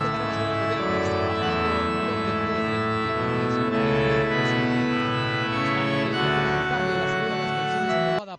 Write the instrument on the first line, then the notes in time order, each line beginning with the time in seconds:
pipe organ
Already playing: A3 E4 E5
0.18 G#2
0.76 F#2 D5
1.34 E2 E5
1.41 F#5
1.48 E5
1.94 G#2
2.53 A2
3.11 B2
3.71 C#2 C#3 A3 E4 A4
4.29 B2 B4
4.90 A2
5.51 C#3 C#5
6.12 D2 D3 A3 F#4 F#5
6.72 F#3
7.29 A3
7.87 E3 E5